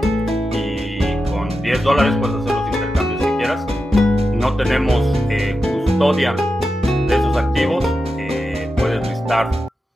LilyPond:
<<
  \new Staff \with { instrumentName = "Tine electric piano" } { \time 4/4 \key a \major \tempo 4 = 124 << { r1 | r1 | r1 | r1 |
r4. dis''8 eis''8 g''8 a''4 | } \\ { <cis' b' gis''>2 <d' gis' cis'' fis''>2 | <cis' b' gis''>2~ <cis' b' gis''>8 <cis' b' cis''>4. | <d' gis' b' fis''>2 <cis' a' b' eis''>2 | <e' a' b' gis''>2~ <e' a' b' gis''>8 <a e' b' gis''>4. |
<cis' g' bis' eis''>2. <cis' g' bis' g''>4 | } >> }
  \new Staff \with { instrumentName = "Hollow-body jazz guitar" } { \time 4/4 \key a \major a'8 e'2. r8 | r4 gis'8 a'8 fis'8 gis'4. | b'4 r2. | r4 gis'8 a'8 fis'8 gis'4. |
ais'4 r2. | }
  \new Staff \with { instrumentName = "Nylon-string guitar" } { \time 4/4 \key a \major << { <cis' gis' b'>4 <cis' gis' b'>8 r8 <d' gis' cis''>2 | <cis' gis' b'>4 r8 <cis' gis' b'>4 <cis' gis' b'>4 <d' fis' b'>8~ | <d' fis' b'>4. <b f' a'>4 <b eis' a'>4 <b e' a'>8~ | <b e' a'>4. r8 <b e'>4. <cis' g' c''>8~ |
<cis' g' c''>4 <cis' g' bis'>4 <cis' g' bis'>4. r8 | } \\ { a2 e2 | a2 e2 | gis2 cis2 | fis2 cis2 |
dis2 ais,2 | } >> }
  \new Staff \with { instrumentName = "Upright bass" } { \clef bass \time 4/4 \key a \major a,,2 e,,8 b,,4 gis,,16 r16 | a,,2 e,8 e,4 a,,16 r16 | gis,,2 cis,8 gis,,4 eis,16 r16 | fis,2 cis,8 cis,4 fis,16 r16 |
dis,2 ais,,8 ais,,4 dis,16 r16 | }
  \new DrumStaff \with { instrumentName = "Drums" } \drummode { \time 4/4 <bd sn>8 sn8 <ss sn>8 <bd sn>8 <bd ss sn>8 sn8 \tuplet 3/2 { sn16 r16 r16 sn16 r16 tomfh16 } | <bd ss sn>8 sn8 sn8 <bd sn>8 <bd ss sn>8 sn8 sn8 <bd ss sn>8 | <bd sn>8 sn8 <ss sn>8 <bd sn>8 <bd ss sn>8 sn8 sn8 <bd sn>8 | <bd ss sn>8 sn8 sn8 <bd sn>8 <bd ss sn>8 sn8 sn8 <bd ss sn>8 |
<bd sn>8 sn8 <ss sn>8 <bd sn>8 <bd ss sn>8 sn8 sn8 <bd sn>8 | }
>>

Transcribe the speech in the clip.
Y con 10 dólares puedes hacer los intercambios que quieras. No tenemos eh, custodia de esos activos. Eh, puedes listar